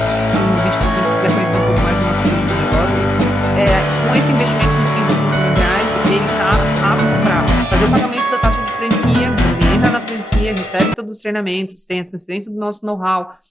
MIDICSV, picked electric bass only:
0, 0, Header, 1, 3, 480
1, 0, Start_track
1, 0, Tempo, 475813
1, 1779, Time_signature, 4, 2, 24, 8
1, 11035, End_track
2, 0, Start_track
2, 0, Title_t, "Picked electric bass"
2, 0, Program_c, 0, 34
2, 0, Note_on_c, 0, 33, 93
2, 684, Note_off_c, 0, 33, 0
2, 818, Note_on_c, 0, 45, 83
2, 1025, Note_off_c, 0, 45, 0
2, 1539, Note_on_c, 0, 33, 85
2, 1747, Note_off_c, 0, 33, 0
2, 1782, Note_on_c, 0, 31, 97
2, 2613, Note_off_c, 0, 31, 0
2, 2744, Note_on_c, 0, 31, 95
2, 3575, Note_off_c, 0, 31, 0
2, 3705, Note_on_c, 0, 38, 103
2, 4536, Note_off_c, 0, 38, 0
2, 4661, Note_on_c, 0, 50, 94
2, 4870, Note_off_c, 0, 50, 0
2, 5390, Note_on_c, 0, 38, 78
2, 5596, Note_off_c, 0, 38, 0
2, 5622, Note_on_c, 0, 38, 110
2, 6453, Note_off_c, 0, 38, 0
2, 6580, Note_on_c, 0, 38, 98
2, 7411, Note_off_c, 0, 38, 0
2, 7548, Note_on_c, 0, 28, 87
2, 7657, Note_off_c, 0, 28, 0
2, 7785, Note_on_c, 0, 29, 99
2, 7895, Note_off_c, 0, 29, 0
2, 7913, Note_on_c, 0, 28, 79
2, 8019, Note_off_c, 0, 28, 0
2, 9107, Note_on_c, 0, 28, 75
2, 9215, Note_off_c, 0, 28, 0
2, 9223, Note_on_c, 0, 28, 85
2, 9444, Note_off_c, 0, 28, 0
2, 9464, Note_on_c, 0, 28, 86
2, 9573, Note_off_c, 0, 28, 0
2, 9701, Note_on_c, 0, 29, 97
2, 9811, Note_off_c, 0, 29, 0
2, 9817, Note_on_c, 0, 28, 78
2, 9929, Note_off_c, 0, 28, 0
2, 11035, End_track
3, 0, Start_track
3, 0, Title_t, "Muted picked electric bass strokes"
3, 7663, Note_on_c, 9, 29, 39
3, 7764, Note_off_c, 9, 29, 0
3, 9584, Note_on_c, 9, 29, 41
3, 9685, Note_off_c, 9, 29, 0
3, 11035, End_track
0, 0, End_of_file